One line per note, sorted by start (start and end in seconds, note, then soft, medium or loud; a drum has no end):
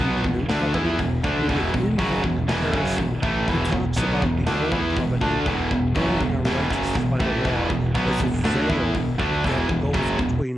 0.00 0.23 B1 loud
0.00 0.24 B2 medium
0.00 0.24 F#3 medium
0.00 0.24 B3 medium
0.24 0.48 E1 medium
0.24 0.44 E2 medium
0.24 0.44 B2 medium
0.24 kick medium
0.49 0.73 D2 medium
0.49 0.73 D3 medium
0.49 0.74 A3 medium
0.49 0.74 D4 medium
0.49 snare loud
0.49 open hi-hat soft
0.74 0.97 E2 medium
0.74 0.98 E3 medium
0.74 0.98 B3 medium
0.74 0.98 E4 medium
0.74 kick loud
0.99 1.22 E1 medium
0.99 1.19 E2 medium
0.99 1.19 B2 medium
0.99 kick medium
0.99 open hi-hat medium
1.24 1.47 D2 medium
1.24 1.48 D3 medium
1.24 1.48 A3 medium
1.24 1.48 D4 medium
1.24 kick loud
1.49 1.72 E1 medium
1.49 1.73 E2 medium
1.49 1.73 B2 medium
1.49 1.73 E3 loud
1.49 kick medium
1.49 open hi-hat soft
1.74 1.97 E1 medium
1.74 1.94 E2 medium
1.74 1.94 B2 medium
1.74 kick medium
1.98 2.22 F#1 medium
1.98 2.23 F#2 medium
1.98 2.23 C#3 medium
1.98 2.23 F#3 medium
1.98 kick loud
1.98 open hi-hat medium
2.24 2.47 E1 medium
2.24 2.44 E2 medium
2.24 2.44 B2 medium
2.24 kick medium
2.48 2.71 E1 medium
2.48 2.72 E2 medium
2.48 2.73 B2 medium
2.48 2.73 E3 medium
2.48 snare loud
2.48 open hi-hat medium
2.73 2.97 F#1 loud
2.73 2.97 F#2 medium
2.73 2.98 C#3 medium
2.73 2.98 F#3 medium
2.73 kick loud
2.98 3.21 E1 medium
2.98 3.18 E2 medium
2.98 3.18 B2 medium
2.98 kick medium
2.98 open hi-hat soft
3.22 3.46 A1 medium
3.22 3.47 A2 medium
3.22 3.46 E3 medium
3.22 3.47 A3 medium
3.22 kick medium
3.47 3.71 E1 medium
3.47 3.72 E2 medium
3.47 3.72 B2 medium
3.47 3.72 E3 loud
3.47 kick medium
3.47 open hi-hat soft
3.72 3.96 E1 medium
3.72 3.93 E2 medium
3.72 3.93 B2 medium
3.72 kick medium
3.97 4.21 B1 medium
3.97 4.21 B2 medium
3.97 4.22 F#3 medium
3.97 4.22 B3 medium
3.97 kick loud
3.97 open hi-hat medium
4.22 4.45 E1 medium
4.22 4.42 E2 medium
4.22 4.43 B2 medium
4.22 kick medium
4.46 4.71 D2 medium
4.46 4.71 D3 medium
4.46 4.71 A3 loud
4.46 4.72 D4 medium
4.46 snare loud
4.46 open hi-hat medium
4.72 4.95 E2 medium
4.72 4.96 E3 medium
4.72 4.96 B3 medium
4.72 4.97 E4 loud
4.72 kick loud
4.96 5.20 E1 medium
4.96 5.17 E2 medium
4.96 5.17 B2 medium
4.96 kick medium
4.96 open hi-hat medium
5.21 5.45 D2 medium
5.21 5.46 D3 medium
5.21 5.46 A3 medium
5.21 5.46 D4 loud
5.21 kick medium
5.46 5.70 E1 medium
5.46 5.69 E2 loud
5.46 5.70 B2 medium
5.46 5.71 E3 loud
5.46 kick medium
5.46 open hi-hat soft
5.70 5.94 E1 medium
5.70 5.91 E2 medium
5.70 5.91 B2 medium
5.70 kick medium
5.95 6.19 F#1 loud
5.95 6.19 F#2 medium
5.95 6.20 C#3 medium
5.95 6.20 F#3 medium
5.95 kick medium
5.95 open hi-hat medium
6.20 6.44 E1 medium
6.20 6.40 E2 medium
6.20 6.41 B2 medium
6.20 kick medium
6.45 6.70 E1 medium
6.45 6.70 E2 medium
6.45 6.70 B2 medium
6.45 6.70 E3 loud
6.45 snare loud
6.45 open hi-hat medium
6.70 6.94 F#1 medium
6.70 6.94 F#2 medium
6.70 6.95 C#3 medium
6.70 6.95 F#3 medium
6.70 kick loud
6.95 7.19 E1 medium
6.95 7.15 E2 medium
6.95 7.15 B2 medium
6.95 kick medium
6.95 open hi-hat medium
7.20 7.44 A1 medium
7.20 7.44 A2 medium
7.20 7.45 E3 medium
7.20 7.45 A3 medium
7.20 kick loud
7.45 7.69 E1 medium
7.45 7.69 E2 medium
7.45 7.69 B2 medium
7.45 7.70 E3 loud
7.45 kick medium
7.45 open hi-hat soft
7.70 7.93 E1 medium
7.70 7.90 E2 medium
7.70 7.90 B2 medium
7.70 kick medium
7.95 8.18 B1 medium
7.95 8.19 B2 medium
7.95 8.19 F#3 medium
7.95 8.20 B3 medium
7.95 kick loud
7.95 open hi-hat soft
8.19 8.43 E1 medium
8.19 8.40 E2 medium
8.19 8.40 B2 medium
8.19 kick medium
8.44 8.68 D2 medium
8.44 8.68 D3 medium
8.44 8.69 A3 medium
8.44 8.69 D4 medium
8.44 snare loud
8.44 open hi-hat soft
8.69 8.93 E2 medium
8.69 8.93 E3 medium
8.69 8.94 B3 medium
8.69 8.94 E4 medium
8.69 kick loud
8.94 9.18 E1 medium
8.94 9.14 E2 medium
8.94 9.14 B2 medium
8.94 kick medium
8.94 open hi-hat soft
9.19 9.43 D2 loud
9.19 9.43 D3 medium
9.19 9.43 A3 medium
9.19 9.44 D4 medium
9.19 kick loud
9.44 9.68 E1 medium
9.44 9.68 E2 loud
9.44 9.69 B2 loud
9.44 9.69 E3 loud
9.44 kick medium
9.44 open hi-hat soft
9.69 9.93 E1 medium
9.69 9.89 E2 medium
9.69 9.90 B2 medium
9.69 kick medium
9.93 10.17 F#1 loud
9.93 10.18 F#2 medium
9.93 10.18 C#3 medium
9.93 10.18 F#3 medium
9.93 kick loud
9.93 open hi-hat medium
10.19 10.42 E1 medium
10.19 10.39 E2 medium
10.19 10.39 B2 medium
10.19 kick medium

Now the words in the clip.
and the new covenant. And within that comparison, he talks about the old covenant earning our righteousness by the law as a veil that goes between